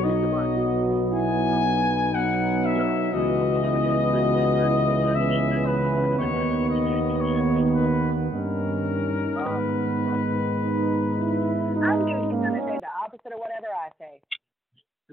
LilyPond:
<<
  \new Staff \with { instrumentName = "Cornet" } { \time 3/4 \key gis \minor \tempo 4 = 56 dis''8. r16 gis''4 fis''8 e''8 | dis''2 e''8 b'8 | cis''8 dis''8 cis''8 b'8 ais'4 | b'2~ b'8 r8 | }
  \new Staff \with { instrumentName = "Euphonium" } { \time 3/4 \key gis \minor dis'8 fis'8 e'8 dis'4. | fis'8 e'8 fis'8 e'8 cis'4 | b2 dis'4 | b2~ b8 r8 | }
  \new Staff \with { instrumentName = "French horn section" } { \time 3/4 \key gis \minor b2 b4 | b2 b4 | b2 cis'4 | b4 dis'8 e'8 dis'8 cis'8 | }
  \new Staff \with { instrumentName = "Trombone" } { \clef bass \time 3/4 \key gis \minor fis4.~ fis16 r16 fis4 | e2 e4 | dis2 dis8. r16 | dis2 dis'8 ais16 cis'16 | }
  \new Staff \with { instrumentName = "Tuba" } { \clef bass \time 3/4 \key gis \minor b,,2~ b,,8. r16 | cis,2. | dis,2 g,4 | gis,2~ gis,8 r8 | }
>>